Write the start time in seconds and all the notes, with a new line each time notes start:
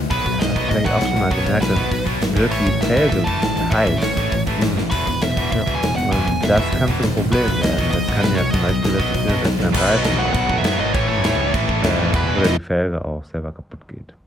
0.10 B1 B2 F#3 B3 B4, kick, open hi-hat
0.26 B1 B2 F#3, kick, open hi-hat
0.40 B1 B2 F#3 D#5, snare, open hi-hat
0.56 B1 B2 F#3 B3, kick, open hi-hat
0.70 B1 B2 F#3 D#5, kick, open hi-hat
0.86 A1 B2 F#3 B3 F#5, kick, open hi-hat
1.00 B1 B2 F#3, snare, open hi-hat
1.15 B1 B2 F#3, open hi-hat
1.31 B1 B2 F#3 B3 C#5, kick, open hi-hat
1.46 B1 B2 F#3, kick, open hi-hat
1.61 B1 B2 F#3 B4, snare, open hi-hat
1.76 B1 B2 F#3 B3, kick, open hi-hat
1.91 B1 B2 F#3, kick, open hi-hat
2.05 B1 B2 F#3 B3, kick, open hi-hat
2.21 G#1 B2 F#3, snare, open hi-hat
2.36 A1 A2 E3 A3, kick, open hi-hat
2.50 A1 A2 E3 A3 C#5, open hi-hat
2.66 A1 A2 E3, kick, open hi-hat
2.81 A1 A2 E3 E5, snare, open hi-hat
2.96 A1 A2 E3 A3, kick, open hi-hat
3.09 A1 A2 E3 E5, kick, open hi-hat
3.24 F#1 A2 E3 A3 A5, kick, open hi-hat
3.41 A1 A2 E3, snare, open hi-hat
3.57 A1 A2 E3, open hi-hat
3.70 A1 A2 E3 A3 E5, kick, open hi-hat
3.87 A1 A2 E3, kick, open hi-hat
3.98 A1 C#5, open hi-hat
4.03 A2 E3, snare
4.17 A1 A2 E3 A3, kick, open hi-hat
4.32 A1 A2 E3, kick, open hi-hat
4.47 A1 A2 E3 A3, kick, open hi-hat
4.61 A1 A2 E3, snare, open hi-hat
4.76 A1 A2 E3, snare
4.91 E1 E2 B2 E3 B4, kick, open hi-hat, splash
5.07 E1 E2 B2, kick, open hi-hat
5.20 E1 E2 B2 E5, snare, open hi-hat
5.37 E1 E2 B2 E3, kick, open hi-hat
5.52 E1 E2 B2 E5, kick, open hi-hat
5.67 C#2 E2 B2 E3, kick, open hi-hat
5.75 G#5
5.81 E1 E2 B2, snare, open hi-hat
5.96 E1 E2 B2 F#5, open hi-hat
6.12 E1 E2 B2 E3 G#5, kick, open hi-hat
6.27 E1 E2 B2, kick, open hi-hat
6.41 E1 E2 B2 E5, snare, open hi-hat
6.56 E1 E2 B2 E3 E5, kick, open hi-hat
6.72 E1 E2 B2, kick, open hi-hat
6.87 E1 E2 B2 E3, kick, open hi-hat
7.01 E1 E2 B2, snare, open hi-hat
7.17 A1 E2 B2, open hi-hat
7.32 B1 B2 F#3 B3 B4, kick, open hi-hat
7.48 B1 B2 F#3, kick, open hi-hat
7.62 B1 B2 F#3 D#5, snare, open hi-hat
7.77 B1 B2 F#3 B3, kick, open hi-hat
7.91 B1 B2 F#3 D#5, kick, open hi-hat
8.08 A1 B2 F#3 B3, kick, open hi-hat
8.21 B1 B2 F#3 B4, snare, open hi-hat
8.35 B1 B2 F#3 C#5, open hi-hat
8.51 B1 B2 F#3 B3 D#5, kick, open hi-hat
8.68 B1 B2 F#3, kick, open hi-hat
8.83 B1 B2 F#3, snare, open hi-hat
8.99 B1 B2 F#3 B3, kick, open hi-hat
9.14 B1 B2 F#3, kick, open hi-hat
9.28 B1 B2 F#3 B3, kick, open hi-hat
9.44 B1 B2 F#3, snare, open hi-hat
9.58 B1 B2 F#3, snare
9.73 B1 B2 D#3 F#3 B3 D#4 B4, kick, crash
9.77 B4
9.89 B1 B2 F#3 B3
9.98 D#5
10.03 B1 B2 F#3 B3, snare, crash
10.18 B2 F#3 B3 F#5
10.33 B1 B2 F#3 B3 F#5, kick, crash
10.49 B1 B2 F#3 B3, kick
10.58 E5
10.63 F#2 B2 F#3 B3, snare, crash
10.78 G#1 B2 F#3 B3 D#5
10.93 A1 A2 E3 A3 C#4 E4 C#5, kick, crash
11.07 A2 E3 A3 C#5
11.22 A1 A2 E3 A3, snare, crash
11.37 C#2 A2 E3 A3
11.53 A1 A2 E3 A3, kick, crash
11.69 A1 A2 E3 A3, kick
11.83 C#2 A2 E3 A3, snare, crash
11.98 A1 A2 E3 A3
12.12 E1 E2 B2 E3 G#3 B3 E4 B4, kick, crash
12.27 E1 E2 B2 E3
12.38 D#5
12.43 E1 E2 B2 E3, snare, crash